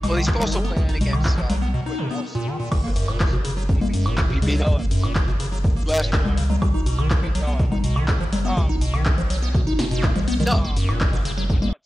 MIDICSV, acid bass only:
0, 0, Header, 1, 2, 480
1, 0, Start_track
1, 0, Key_signature, 6, "major"
1, 0, Tempo, 487805
1, 753, Time_signature, 4, 2, 24, 8
1, 11541, End_track
2, 0, Start_track
2, 0, Title_t, "Acid bass"
2, 0, Program_c, 0, 38
2, 32, Note_on_c, 0, 47, 78
2, 153, Note_on_c, 0, 51, 78
2, 168, Note_off_c, 0, 47, 0
2, 252, Note_off_c, 0, 51, 0
2, 394, Note_on_c, 0, 53, 101
2, 433, Note_off_c, 0, 53, 0
2, 512, Note_on_c, 0, 54, 74
2, 579, Note_off_c, 0, 54, 0
2, 634, Note_on_c, 0, 59, 77
2, 699, Note_off_c, 0, 59, 0
2, 753, Note_on_c, 0, 47, 85
2, 819, Note_off_c, 0, 47, 0
2, 874, Note_on_c, 0, 63, 75
2, 939, Note_off_c, 0, 63, 0
2, 992, Note_on_c, 0, 47, 77
2, 1113, Note_on_c, 0, 51, 76
2, 1128, Note_off_c, 0, 47, 0
2, 1211, Note_off_c, 0, 51, 0
2, 1353, Note_on_c, 0, 53, 99
2, 1393, Note_off_c, 0, 53, 0
2, 1472, Note_on_c, 0, 54, 76
2, 1539, Note_off_c, 0, 54, 0
2, 1593, Note_on_c, 0, 59, 75
2, 1659, Note_off_c, 0, 59, 0
2, 1712, Note_on_c, 0, 47, 83
2, 1779, Note_off_c, 0, 47, 0
2, 1833, Note_on_c, 0, 63, 78
2, 1952, Note_on_c, 0, 47, 80
2, 1967, Note_off_c, 0, 63, 0
2, 2052, Note_off_c, 0, 47, 0
2, 2073, Note_on_c, 0, 59, 79
2, 2172, Note_off_c, 0, 59, 0
2, 2313, Note_on_c, 0, 46, 101
2, 2433, Note_on_c, 0, 51, 75
2, 2447, Note_off_c, 0, 46, 0
2, 2533, Note_off_c, 0, 51, 0
2, 2554, Note_on_c, 0, 46, 80
2, 2652, Note_off_c, 0, 46, 0
2, 2672, Note_on_c, 0, 42, 84
2, 2739, Note_off_c, 0, 42, 0
2, 2793, Note_on_c, 0, 58, 77
2, 2859, Note_off_c, 0, 58, 0
2, 2912, Note_on_c, 0, 42, 77
2, 3032, Note_on_c, 0, 46, 79
2, 3047, Note_off_c, 0, 42, 0
2, 3131, Note_off_c, 0, 46, 0
2, 3272, Note_on_c, 0, 47, 100
2, 3312, Note_off_c, 0, 47, 0
2, 3390, Note_on_c, 0, 49, 80
2, 3458, Note_off_c, 0, 49, 0
2, 3512, Note_on_c, 0, 54, 74
2, 3579, Note_off_c, 0, 54, 0
2, 3631, Note_on_c, 0, 42, 84
2, 3698, Note_off_c, 0, 42, 0
2, 3751, Note_on_c, 0, 58, 78
2, 3818, Note_off_c, 0, 58, 0
2, 3870, Note_on_c, 0, 42, 78
2, 3991, Note_on_c, 0, 46, 77
2, 4006, Note_off_c, 0, 42, 0
2, 4091, Note_off_c, 0, 46, 0
2, 4233, Note_on_c, 0, 47, 100
2, 4273, Note_off_c, 0, 47, 0
2, 4352, Note_on_c, 0, 49, 76
2, 4419, Note_off_c, 0, 49, 0
2, 4473, Note_on_c, 0, 54, 78
2, 4539, Note_off_c, 0, 54, 0
2, 4592, Note_on_c, 0, 42, 85
2, 4659, Note_off_c, 0, 42, 0
2, 4713, Note_on_c, 0, 58, 76
2, 4779, Note_off_c, 0, 58, 0
2, 4832, Note_on_c, 0, 42, 77
2, 4953, Note_on_c, 0, 46, 78
2, 4968, Note_off_c, 0, 42, 0
2, 5051, Note_off_c, 0, 46, 0
2, 5192, Note_on_c, 0, 47, 102
2, 5232, Note_off_c, 0, 47, 0
2, 5312, Note_on_c, 0, 49, 77
2, 5379, Note_off_c, 0, 49, 0
2, 5432, Note_on_c, 0, 54, 79
2, 5498, Note_off_c, 0, 54, 0
2, 5552, Note_on_c, 0, 42, 86
2, 5619, Note_off_c, 0, 42, 0
2, 5673, Note_on_c, 0, 58, 76
2, 5739, Note_off_c, 0, 58, 0
2, 5792, Note_on_c, 0, 42, 76
2, 5913, Note_on_c, 0, 46, 78
2, 5928, Note_off_c, 0, 42, 0
2, 6012, Note_off_c, 0, 46, 0
2, 6153, Note_on_c, 0, 47, 105
2, 6193, Note_off_c, 0, 47, 0
2, 6272, Note_on_c, 0, 49, 77
2, 6339, Note_off_c, 0, 49, 0
2, 6394, Note_on_c, 0, 54, 74
2, 6459, Note_off_c, 0, 54, 0
2, 6513, Note_on_c, 0, 47, 82
2, 6580, Note_off_c, 0, 47, 0
2, 6634, Note_on_c, 0, 63, 75
2, 6699, Note_off_c, 0, 63, 0
2, 6752, Note_on_c, 0, 47, 77
2, 6872, Note_on_c, 0, 51, 76
2, 6887, Note_off_c, 0, 47, 0
2, 6971, Note_off_c, 0, 51, 0
2, 7113, Note_on_c, 0, 53, 100
2, 7153, Note_off_c, 0, 53, 0
2, 7231, Note_on_c, 0, 54, 80
2, 7299, Note_off_c, 0, 54, 0
2, 7353, Note_on_c, 0, 59, 77
2, 7419, Note_off_c, 0, 59, 0
2, 7472, Note_on_c, 0, 47, 84
2, 7539, Note_off_c, 0, 47, 0
2, 7593, Note_on_c, 0, 63, 80
2, 7659, Note_off_c, 0, 63, 0
2, 7712, Note_on_c, 0, 47, 78
2, 7833, Note_on_c, 0, 51, 76
2, 7848, Note_off_c, 0, 47, 0
2, 7932, Note_off_c, 0, 51, 0
2, 8073, Note_on_c, 0, 53, 102
2, 8113, Note_off_c, 0, 53, 0
2, 8191, Note_on_c, 0, 54, 75
2, 8259, Note_off_c, 0, 54, 0
2, 8313, Note_on_c, 0, 59, 77
2, 8379, Note_off_c, 0, 59, 0
2, 8432, Note_on_c, 0, 47, 86
2, 8499, Note_off_c, 0, 47, 0
2, 8553, Note_on_c, 0, 63, 77
2, 8619, Note_off_c, 0, 63, 0
2, 8671, Note_on_c, 0, 47, 77
2, 8792, Note_on_c, 0, 51, 77
2, 8807, Note_off_c, 0, 47, 0
2, 8891, Note_off_c, 0, 51, 0
2, 9033, Note_on_c, 0, 53, 100
2, 9073, Note_off_c, 0, 53, 0
2, 9152, Note_on_c, 0, 54, 81
2, 9219, Note_off_c, 0, 54, 0
2, 9273, Note_on_c, 0, 59, 76
2, 9339, Note_off_c, 0, 59, 0
2, 9392, Note_on_c, 0, 47, 87
2, 9459, Note_off_c, 0, 47, 0
2, 9514, Note_on_c, 0, 63, 79
2, 9579, Note_off_c, 0, 63, 0
2, 9632, Note_on_c, 0, 47, 80
2, 9699, Note_off_c, 0, 47, 0
2, 9754, Note_on_c, 0, 47, 106
2, 9872, Note_on_c, 0, 59, 84
2, 9887, Note_off_c, 0, 47, 0
2, 9939, Note_off_c, 0, 59, 0
2, 9993, Note_on_c, 0, 53, 104
2, 10033, Note_off_c, 0, 53, 0
2, 10112, Note_on_c, 0, 59, 102
2, 10179, Note_off_c, 0, 59, 0
2, 10233, Note_on_c, 0, 51, 101
2, 10273, Note_off_c, 0, 51, 0
2, 10352, Note_on_c, 0, 42, 86
2, 10419, Note_off_c, 0, 42, 0
2, 10474, Note_on_c, 0, 58, 74
2, 10539, Note_off_c, 0, 58, 0
2, 10593, Note_on_c, 0, 42, 78
2, 10714, Note_on_c, 0, 46, 75
2, 10729, Note_off_c, 0, 42, 0
2, 10812, Note_off_c, 0, 46, 0
2, 10954, Note_on_c, 0, 47, 103
2, 10993, Note_off_c, 0, 47, 0
2, 11073, Note_on_c, 0, 49, 78
2, 11139, Note_off_c, 0, 49, 0
2, 11194, Note_on_c, 0, 54, 74
2, 11259, Note_off_c, 0, 54, 0
2, 11313, Note_on_c, 0, 42, 84
2, 11380, Note_off_c, 0, 42, 0
2, 11434, Note_on_c, 0, 58, 75
2, 11499, Note_off_c, 0, 58, 0
2, 11541, End_track
0, 0, End_of_file